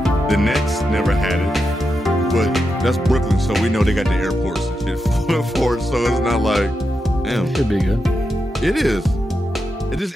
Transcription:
<<
  \new Staff \with { instrumentName = "Analog polysynth" } { \time 4/4 \key f \major \tempo 4 = 120 <d' f' a'>1 | <c' f' g'>1 | <d' f' bes'>1 | <c' f' g'>1 |
<a f' g'>1 | }
  \new Staff \with { instrumentName = "Analog synth pad" } { \clef bass \time 4/4 \key f \major << { f'1~ | f'1 | r1 | r1 |
r1 | } \\ { <d a>1 | <c g>1 | r1 | r1 |
r1 | } >> }
  \new Staff \with { instrumentName = "FM bass" } { \clef bass \time 4/4 \key f \major d,8 d,8 d,8 d,8 d,8 e,8 d,8 d,8 | f,8 f,8 f,8 f,8 f,8 g,8 f,8 f,8 | bes,,8 bes,,8 bes,,8 bes,,8 bes,,8 bes,8 bes,,8 bes,,8 | c,8 c,8 c,8 c,8 c,8 c8 c,8 g,,8 |
f,,8 f,,8 f,,8 f,,8 f,,8 f,8 f,,8 g,,8 | }
  \new DrumStaff \with { instrumentName = "Drums" } \drummode { \time 4/4 <hh bd>8 hh8 <hc hh sn>8 hh8 <hh bd>8 hh8 <hc hh sn>8 hh8 | hh8 hh8 <hc hh sn>8 hh8 <hh bd>8 <hh bd>8 <hc hh sn>8 <hho bd>8 | <hh bd>8 hh8 <hh sn>8 hh8 <hh bd>8 hh8 <hh sn>8 hh8 | hh8 hh8 <hh sn>8 hh8 <hh bd>8 hh8 <hh sn>8 <hh bd>8 |
<hh bd>8 hh8 <hh sn>8 hh8 <hh bd>8 hh8 <hh sn>8 hh8 | }
>>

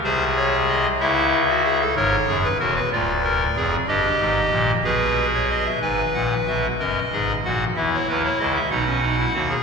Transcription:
<<
  \new Staff \with { instrumentName = "Pipe organ" } { \time 6/8 \key gis \phrygian \tempo 4. = 62 << { bis'8 cis''8 dis''8 e''4. | cis''8. b'16 ais'16 b'16 d''4. | dis''4. b'8. cis''16 dis''16 e''16 | gis''8 fis''8 e''8 dis''4 fis''8 |
e''16 cis''16 b'16 cis''16 dis''16 e''16 fis''4. | } \\ { gis'4. e'8. fis'16 gis'16 a'16 | ais'8 gis'8 fis'8 eis'8 ais'8 gis'8 | g'4. gis'4. | b'4. ais'8 gis'8 fis'8 |
e'4. dis'16 cis'16 dis'16 e'16 fis'16 gis'16 | } >> }
  \new Staff \with { instrumentName = "Pipe organ" } { \clef bass \time 6/8 \key gis \phrygian <bis,, bis,>4. <cis, cis>4. | <gis,, gis,>8 <fis,, fis,>8 <e,, e,>8 <d,, d,>4 <eis,, eis,>8 | <g,, g,>8 <gis,, gis,>8 <ais,, ais,>8 <b,, b,>4. | <gis,, gis,>8 <ais,, ais,>8 <b,, b,>8 <fis,, fis,>8 <gis,, gis,>8 <ais,, ais,>8 |
<e, e>8 <dis, dis>8 <cis, cis>8 <b,, b,>4 <dis, dis>8 | }
>>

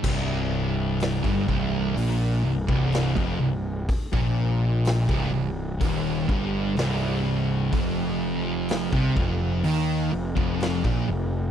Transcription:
<<
  \new Staff \with { instrumentName = "Distorted electric guitar" } { \clef bass \time 4/4 \key c \minor \tempo 4 = 62 c,4~ c,16 g,16 c,8 bes,8 c,16 c,8 f,16 c,8 | r16 bes,4 c,16 c,8 ees,8 g,8 c,4 | f,4~ f,16 c16 f,8 ees8 f,16 f,8 bes,16 f,8 | }
  \new Staff \with { instrumentName = "Distorted electric guitar" } { \clef bass \time 4/4 \key c \minor c,4~ c,16 g,16 c,8 bes,8 c,16 c,8 f,16 c,8 | r16 bes,4 c,16 c,8 ees,8 g,8 c,4 | f,4~ f,16 c16 f,8 ees8 f,16 f,8 bes,16 f,8 | }
  \new Staff \with { instrumentName = "Distorted electric guitar" } { \clef bass \time 4/4 \key c \minor c,4~ c,16 g,16 c,8 bes,8 c,16 c,8 f,16 c,8 | r16 bes,4 c,16 c,8 ees,8 g,8 c,4 | f,4~ f,16 c16 f,8 ees8 f,16 f,8 bes,16 f,8 | }
  \new Staff \with { instrumentName = "Picked electric bass" } { \clef bass \time 4/4 \key c \minor c,,4~ c,,16 g,,16 c,,8 bes,,8 c,,16 c,,8 f,,16 c,,8 | r16 bes,,4 c,,16 c,,8 ees,,8 g,,8 c,,4 | f,,4~ f,,16 c,16 f,,8 ees,8 f,,16 f,,8 bes,,16 f,,8 | }
  \new DrumStaff \with { instrumentName = "Drums" } \drummode { \time 4/4 <cymc bd>4 <hho sn>16 bd16 bd8 hho8. bd16 <hho sn>16 bd8. | <hho bd>16 bd8. <hho sn>16 bd8. <hho bd>8 bd8 <hho sn>4 | <hho bd>4 <hho sn>16 bd16 bd8 hho8. bd16 <hho sn>16 bd8. | }
>>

